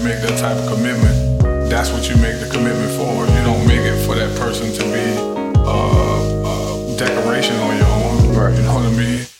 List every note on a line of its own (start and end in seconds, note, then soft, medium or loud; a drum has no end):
0.00 0.99 B1 loud
0.00 0.26 B2 medium
0.00 0.28 B3 medium
0.00 0.29 A4 medium
0.00 0.30 C#5 medium
0.00 1.42 E5 medium
0.26 1.00 B2 medium
0.26 1.01 B3 medium
0.26 1.02 A4 medium
0.26 finger snap loud
0.26 closed hi-hat medium
0.30 1.02 C#5 medium
0.30 1.03 D#5 medium
0.65 closed hi-hat soft
1.02 1.37 C2 medium
1.02 kick medium
1.02 closed hi-hat medium
1.39 3.31 C#2 medium
1.39 2.13 C#3 medium
1.39 2.14 C#4 medium
1.39 2.15 F#4 medium
1.39 2.15 B4 medium
1.39 kick loud
1.39 closed hi-hat medium
1.45 2.16 D#5 medium
1.77 closed hi-hat medium
2.15 kick medium
2.15 closed hi-hat soft
2.52 3.26 C#3 medium
2.52 3.27 C#4 medium
2.52 3.28 F#4 medium
2.52 finger snap loud
2.52 closed hi-hat medium
2.57 3.29 B4 medium
2.57 3.29 D#5 medium
2.92 closed hi-hat soft
3.09 3.28 A#3 medium
3.09 3.27 F#4 medium
3.28 3.63 G1 medium
3.28 3.46 B3 medium
3.28 3.46 G#4 medium
3.28 kick medium
3.28 closed hi-hat medium
3.46 3.83 A#3 medium
3.46 3.83 F#4 medium
3.66 5.52 G#1 medium
3.66 4.40 G#3 medium
3.66 4.40 D#4 medium
3.66 4.41 F#4 medium
3.66 kick loud
3.66 closed hi-hat medium
3.70 4.42 A#4 medium
3.70 3.75 C5 medium
3.77 4.46 C#5 medium
4.04 closed hi-hat soft
4.42 closed hi-hat soft
4.79 5.53 G#3 medium
4.79 5.54 D#4 medium
4.79 5.54 F#4 medium
4.79 5.55 A#4 medium
4.79 finger snap loud
4.79 closed hi-hat medium
4.84 4.89 C#5 medium
4.91 5.59 D#5 medium
4.98 5.17 A#3 medium
4.98 5.16 F#4 medium
5.17 5.35 G#4 medium
5.17 closed hi-hat soft
5.36 5.55 C#4 medium
5.36 5.54 A#4 medium
5.54 5.90 G1 medium
5.54 5.73 G#4 medium
5.54 kick medium
5.54 closed hi-hat soft
5.74 6.11 A#3 medium
5.74 6.10 F#4 medium
5.91 7.78 G#1 medium
5.91 6.66 G#3 medium
5.91 6.66 D#4 medium
5.91 6.67 F#4 medium
5.91 kick medium
5.91 closed hi-hat medium
5.95 6.68 A#4 medium
5.95 6.68 D#5 medium
6.30 closed hi-hat medium
6.68 closed hi-hat soft
7.05 7.79 G#3 medium
7.05 7.80 D#4 medium
7.05 7.80 F#4 medium
7.05 7.81 A#4 medium
7.05 finger snap loud
7.05 closed hi-hat medium
7.10 7.15 D5 medium
7.17 7.85 D#5 medium
7.25 7.43 A#3 medium
7.25 7.43 F#4 medium
7.43 7.62 G#4 medium
7.43 closed hi-hat medium
7.62 7.81 C#4 medium
7.62 7.80 A#4 medium
7.81 8.16 A#1 medium
7.81 7.99 G#4 medium
7.81 kick medium
7.81 closed hi-hat medium
8.01 8.37 A#3 medium
8.01 8.36 F#4 medium
8.18 9.18 B1 loud
8.18 8.92 B2 medium
8.18 8.93 B3 medium
8.18 8.94 E4 medium
8.18 8.94 A4 medium
8.18 kick loud
8.18 closed hi-hat medium
8.23 8.28 B4 medium
8.30 8.98 C#5 medium
8.56 closed hi-hat medium
8.94 closed hi-hat soft